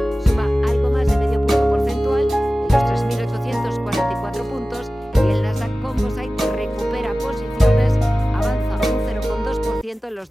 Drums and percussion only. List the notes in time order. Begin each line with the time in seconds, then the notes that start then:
0.26 kick, closed hi-hat
0.67 closed hi-hat
1.07 kick, closed hi-hat
1.48 cross-stick, closed hi-hat
1.89 closed hi-hat
2.29 closed hi-hat
2.70 kick, closed hi-hat
3.11 closed hi-hat
3.52 closed hi-hat
3.92 cross-stick, closed hi-hat
4.34 closed hi-hat
4.74 closed hi-hat
5.15 kick, closed hi-hat
5.56 closed hi-hat
5.97 kick, closed hi-hat
6.38 cross-stick, closed hi-hat
6.79 closed hi-hat
7.20 closed hi-hat
7.60 kick, closed hi-hat
8.01 closed hi-hat
8.42 closed hi-hat
8.82 cross-stick, closed hi-hat
9.22 closed hi-hat
9.63 closed hi-hat